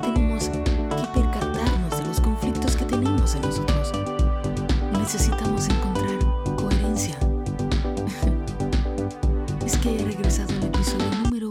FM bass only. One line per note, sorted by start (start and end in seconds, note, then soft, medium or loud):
0.16 0.25 D2 loud
0.41 0.50 D2 loud
0.53 0.63 D2 loud
0.66 0.75 D2 loud
0.91 1.01 D3 loud
1.16 1.26 D2 loud
1.42 1.51 D2 loud
1.54 1.64 D2 loud
1.67 1.76 D2 loud
1.92 2.01 D3 loud
2.17 2.27 D2 loud
2.42 2.52 D2 loud
2.55 2.65 D2 medium
2.68 2.77 D2 loud
2.93 3.21 G2 medium
3.43 3.53 G1 loud
3.56 3.65 G1 loud
3.68 3.78 G1 loud
3.94 4.03 G2 loud
4.19 4.28 G1 loud
4.44 4.54 G1 loud
4.57 4.66 G1 loud
4.69 4.79 G1 loud
4.95 5.04 G2 loud
5.20 5.29 G1 loud
5.45 5.54 G1 loud
5.58 5.67 G1 loud
5.70 5.80 G1 loud
5.95 6.05 G2 loud
6.21 6.30 G1 loud
6.46 6.55 G1 loud
6.58 6.68 G1 loud
6.71 6.81 G1 loud
6.96 7.06 G2 loud
7.22 7.31 G1 loud
7.47 7.56 G1 loud
7.59 7.69 G1 loud
7.72 7.81 G1 loud
7.97 8.07 G2 loud
8.22 8.32 G1 loud
8.47 8.57 G1 medium
8.60 8.70 G1 medium
8.73 8.82 G1 loud
8.98 9.07 G2 loud
9.23 9.33 G1 loud
9.48 9.58 G1 loud
9.61 9.70 G1 loud
9.73 9.83 G1 loud
9.99 10.08 G2 loud
10.24 10.33 G1 loud
10.49 10.59 G1 loud
10.62 10.71 G1 medium
10.74 10.84 G1 loud
11.00 11.09 G2 loud
11.25 11.31 E1 loud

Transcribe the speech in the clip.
tenemos que percatarnos de los conflictos que tenemos en nosotros. Necesitamos encontrar coherencia. es que he regresado al episodio número